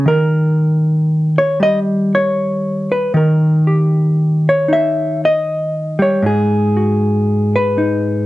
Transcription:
Already playing: F#4
0.06 D#3 A#4
1.38 C#5
1.60 G3 D#5
2.15 C#5
2.92 B4
3.14 D#3 A#4
3.67 G4
4.49 C#5
4.68 D#4
4.73 E5
5.25 D#5
5.99 G3 C#5
6.22 G#2 G#4
6.77 F#4
7.56 B4
7.78 D#4

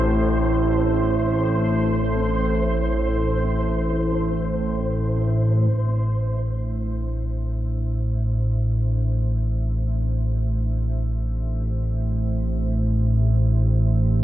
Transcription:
Already playing: A1 A2 A3 D4 A4 C5 E5
5.74 A1 A2
7.41 G4

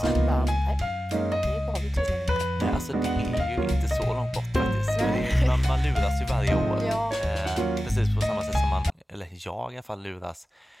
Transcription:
Already playing: D#5
0.03 C2 A#3 B3 D#4 F4, snare, ride
0.15 C#2, ride
0.47 G#5, hi-hat pedal, ride
0.79 F#2 F5, ride
1.11 G#3 A#3 C#4 D#4, hi-hat pedal, ride
1.32 D#5, ride
1.43 C#2, ride
1.75 hi-hat pedal, ride
1.96 D#2 C#5, ride
2.07 F2, ride
2.27 B4, kick, ride
2.39 hi-hat pedal
2.60 G#3 B3 D4 F#4, ride
2.72 E2
2.93 G#3 B3 D4 F#4
3.04 F#5, hi-hat pedal, ride
3.16 G#2
3.25 A#2, ride
3.33 D#2 D#5, ride
3.40 F5
3.57 F#3 A#3 C#4 F4, kick
3.68 C#2, hi-hat pedal, ride
3.89 D#5, ride
4.01 A#1, ride
4.33 A#1, hi-hat pedal, ride
4.54 F#3 A3 C4 F#4 C5, kick, ride
4.65 G#1
4.88 D#5
4.99 F#3 A3 C4 D#4, hi-hat pedal, ride
5.20 A1
5.30 C2, ride
5.63 F#5, hi-hat pedal, ride
5.84 ride
5.95 C#2 F5, ride
6.27 C2, hi-hat pedal, ride
6.47 F3 G#3 C4 D#4 D#5, kick, ride
6.60 G#1
6.80 ride
6.91 hi-hat pedal, ride
7.11 C#5, snare, ride
7.23 D#2, ride
7.35 snare
7.45 F#5, snare
7.56 F#3 A#3 C#4 F4, hi-hat pedal, ride
7.77 ride
7.89 G#1
8.21 D2 D#5, hi-hat pedal, ride
8.41 ride
8.52 C#2 G#5, ride
8.84 D#2, hi-hat pedal, ride

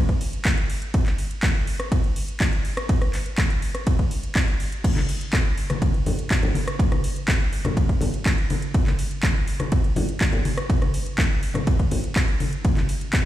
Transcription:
0.09 kick, closed hi-hat
0.21 open hi-hat
0.33 closed hi-hat
0.45 kick, clap, closed hi-hat, ride
0.58 closed hi-hat
0.70 open hi-hat
0.82 closed hi-hat
0.94 kick, closed hi-hat, ride
1.06 clap, closed hi-hat
1.18 open hi-hat
1.31 closed hi-hat
1.43 kick, clap, closed hi-hat, ride
1.67 open hi-hat
1.80 cross-stick, closed hi-hat
1.92 kick, closed hi-hat, ride
2.04 closed hi-hat
2.16 open hi-hat
2.28 closed hi-hat
2.40 kick, clap, closed hi-hat, ride
2.53 closed hi-hat
2.65 open hi-hat
2.77 cross-stick, closed hi-hat
2.89 kick, closed hi-hat, ride
3.02 cross-stick, closed hi-hat
3.14 clap, open hi-hat
3.26 closed hi-hat
3.38 kick, clap, closed hi-hat, ride
3.50 closed hi-hat
3.62 open hi-hat
3.75 cross-stick, closed hi-hat
3.87 kick, closed hi-hat, ride
3.99 kick, closed hi-hat
4.11 open hi-hat
4.23 closed hi-hat
4.35 kick, clap, closed hi-hat, ride
4.48 closed hi-hat
4.60 open hi-hat
4.72 closed hi-hat
4.84 kick, closed hi-hat, crash, ride
4.96 clap, closed hi-hat, high conga
5.09 open hi-hat
5.21 closed hi-hat
5.33 kick, clap, closed hi-hat, ride, high conga
5.58 open hi-hat
5.70 cross-stick, closed hi-hat, high conga
5.82 kick, closed hi-hat, ride
5.94 closed hi-hat
6.06 open hi-hat, high conga, low conga
6.19 closed hi-hat
6.31 kick, clap, closed hi-hat, ride
6.43 closed hi-hat, low conga
6.55 open hi-hat, high conga
6.68 cross-stick, closed hi-hat
6.79 kick, closed hi-hat, ride
6.92 cross-stick, closed hi-hat, high conga
7.04 open hi-hat
7.16 closed hi-hat
7.28 kick, clap, closed hi-hat, ride, high conga
7.53 open hi-hat
7.65 cross-stick, closed hi-hat, high conga, low conga
7.77 kick, closed hi-hat, ride
7.89 kick, closed hi-hat
8.01 open hi-hat, high conga, low conga
8.14 closed hi-hat
8.26 kick, clap, closed hi-hat, ride
8.38 closed hi-hat
8.50 open hi-hat, high conga
8.62 closed hi-hat
8.74 kick, closed hi-hat, ride
8.87 clap, closed hi-hat, high conga
8.99 open hi-hat
9.11 closed hi-hat
9.23 kick, clap, closed hi-hat, ride, high conga
9.48 open hi-hat
9.60 cross-stick, closed hi-hat, high conga
9.72 kick, closed hi-hat, ride
9.84 closed hi-hat
9.96 open hi-hat, high conga, low conga
10.09 closed hi-hat
10.21 kick, clap, closed hi-hat, ride
10.32 closed hi-hat, low conga
10.45 open hi-hat, high conga
10.58 cross-stick, closed hi-hat
10.70 kick, closed hi-hat, ride
10.82 cross-stick, closed hi-hat, high conga
10.94 open hi-hat
11.06 closed hi-hat
11.18 kick, clap, closed hi-hat, ride, high conga
11.43 open hi-hat
11.54 cross-stick, closed hi-hat, high conga, low conga
11.67 kick, closed hi-hat, ride
11.79 kick, closed hi-hat
11.91 open hi-hat, high conga, low conga
12.04 closed hi-hat
12.16 kick, clap, closed hi-hat, ride
12.28 closed hi-hat
12.40 open hi-hat, high conga
12.53 closed hi-hat
12.65 kick, closed hi-hat, ride
12.77 clap, closed hi-hat, high conga
12.89 open hi-hat
13.01 closed hi-hat
13.13 kick, clap, closed hi-hat, ride, high conga

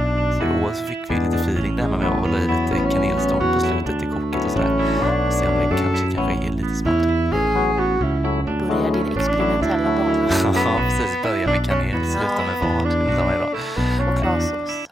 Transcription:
Already playing: B1 D4
0.18 D4
0.40 E2 G#3 B3 D4 E4 F#4
0.87 E4
1.09 E2 G#3 B3 D4 G#4
1.33 D4
1.56 A1 C#4
1.80 G#3
2.02 F#3 A3 B3 C#4 E4
2.25 E2 B3 C#4
2.49 F#3 B3 C#4 E4
2.71 A1 C#4
2.77 B3
2.85 C#4
2.94 F#3 B3 C#4 E4
3.18 B3
3.40 E2 C#4 F#4
3.62 F#3 A3 C#4 E4
3.86 D2 D4
4.11 A3
4.33 F#3 A3 B3 C#4 E4
4.56 A1 C#4 D4
4.79 F#3 A3 D4 E4 C#5
5.02 B1 F#3 A3 B3 D4
5.47 C#4
5.71 F#2 F#3 A3 C#4 D4 A4
5.94 E4
6.17 A1 F#3 B3 C#4 E4
6.63 B3
6.85 E2 C#4 E4
7.09 E4
7.32 A1 C#4 G#4
7.55 F#3 B3 C#4 F#4
7.78 B3 F#4
8.01 C#2 C#4 E4
8.24 F#3 A3 C#4 E4
8.47 D2 D4
8.69 F#3 G#3 A3 C#4 E4
8.93 A3 C#4
9.16 A1 C#4 D4
9.28 D4
9.39 F#3 A3 C#4 E4
9.61 D2 D4 E4
9.85 F#3 A3 C#4 E4
10.09 C#4
10.31 F#2 D4
10.53 F#3 A3 B3 C#4 E4
10.77 B1 F#4
11.24 E4
11.46 B1 D4
11.70 C#4 D4
11.93 E2 B3 F#4
12.39 E4
12.62 E2 D4
12.85 D4
13.08 B1 F#4
13.53 A3 E4
13.77 B1 B3 D4
13.99 C#4 D4
14.23 E2 D4 F#4
14.69 E4

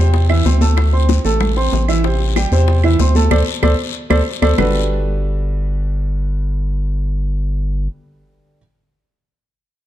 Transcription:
Already playing: E2 C3 C4 C5
0.14 high bongo, high conga, long guiro
0.29 E3 E4 E5, high bongo, high conga, claves
0.45 D2 C4 C5 C6, high bongo, low bongo, high conga, short guiro
0.61 A3 A4 A5, high bongo, high conga, short guiro
0.77 high bongo, high conga, long guiro, claves
0.93 C4 C5 C6, high bongo, high conga
1.09 high bongo, high conga, short guiro
1.24 A1 A3 A4 A5, short guiro
1.40 high bongo, high conga, low conga, long guiro, claves
1.56 C4 C5 C6, high bongo, high conga
1.72 A1, high bongo, low bongo, high conga, short guiro
1.88 E3 E4 E5, high bongo, high conga, short guiro, claves
2.04 C3 C4 C5, high bongo, high conga, long guiro
2.20 high bongo, high conga
2.36 G3 G4 G5, high bongo, high conga, short guiro, claves
2.52 E2 C3 C4 C5, high conga, short guiro
2.67 high bongo, high conga, long guiro
2.83 E3 E4 E5, high bongo, high conga, claves
2.99 D2 C4 C5 C6, high bongo, low bongo, high conga, short guiro
3.15 A3 A4 A5, high bongo, high conga, short guiro
3.31 D2 A4 C5 D5, low bongo, high conga, long guiro, claves
3.62 D2 A4 C5 D5, low bongo, high conga, long guiro, claves
4.10 D2 A4 C5 D5, low bongo, high conga, long guiro, claves
4.42 D2 A4 C5 D5, low bongo, high conga, long guiro, claves
4.58 G1 G3 D4 F#4 G4 A4 B4, low bongo, low conga, long guiro, claves

